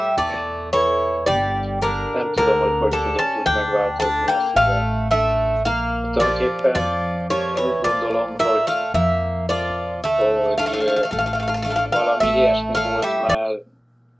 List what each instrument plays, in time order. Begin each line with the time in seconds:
Already playing: bouzouki G3 E5
0.17 upright bass E2, steel-string acoustic guitar E3, bouzouki A3 D5
0.73 bouzouki E3 C#5, steel-string acoustic guitar E4 A4 C#5
1.26 upright bass G1, steel-string acoustic guitar G3, bouzouki G3 D5
1.81 bouzouki D3 A#4, steel-string acoustic guitar G4 A#4 D5
2.36 upright bass D2, steel-string acoustic guitar D3, bouzouki D3 A#4
2.91 bouzouki D3 A4, steel-string acoustic guitar G4 A#4 D5
3.19 bouzouki C#4 A5
3.46 upright bass D2, steel-string acoustic guitar D3, bouzouki D4 G5
4.00 steel-string acoustic guitar D4 F4 A4, bouzouki D4 A5
4.28 bouzouki A#3 G5
4.56 upright bass A1, steel-string acoustic guitar A3, bouzouki A3 F5
5.11 bouzouki A3 E5, steel-string acoustic guitar D4 F4 A4
5.65 upright bass A#1, steel-string acoustic guitar A#3, bouzouki A#3 F5
6.20 bouzouki F3 D5, steel-string acoustic guitar G4 A#4 D5
6.75 upright bass F2, bouzouki F3 D5, steel-string acoustic guitar F3
7.30 bouzouki F3 C#5, steel-string acoustic guitar G4 A#4 D5
7.57 bouzouki E3 C#5
7.84 upright bass A#1, bouzouki F3 D5, steel-string acoustic guitar A#3
8.39 bouzouki A#3 E5, steel-string acoustic guitar F4 A#4 D5
8.67 bouzouki A3 F5
8.94 upright bass F2, steel-string acoustic guitar F3, bouzouki A#3 E5
9.49 bouzouki F3 D5, steel-string acoustic guitar F4 A#4 D5
10.04 upright bass D2, steel-string acoustic guitar D3, bouzouki A3 E5
10.58 bouzouki A3 F5, steel-string acoustic guitar D4 F4 A4
10.66 bouzouki A3 F5
10.73 bouzouki A3 F5
10.81 bouzouki A3 F5
10.88 bouzouki A3 F5
10.96 bouzouki A3 F5
11.03 bouzouki A3 F5
11.11 upright bass A1, bouzouki A3 F5, steel-string acoustic guitar A3
11.19 bouzouki A3 F5
11.26 bouzouki A3 F5
11.33 bouzouki A3 F5
11.40 bouzouki A3 F5
11.48 bouzouki A3 F5
11.54 bouzouki A3 F5
11.62 bouzouki A3 F5, steel-string acoustic guitar D4 F4
11.67 steel-string acoustic guitar A4, bouzouki F5
11.72 bouzouki A3 F5
11.79 bouzouki A3
11.92 bouzouki A3 F5
12.20 upright bass A1, steel-string acoustic guitar A3, bouzouki A3 E5
12.75 bouzouki A3 F5, steel-string acoustic guitar E4 A4 C#5
13.02 bouzouki G3 E5
13.29 upright bass E2, steel-string acoustic guitar E3, bouzouki A3 D5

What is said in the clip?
Nem tudom, hogy hogy tudott úgy megváltozni a szíve. Tulajdonképpen én úgy gondolom, hogy, hogy valami ilyesmi volt már,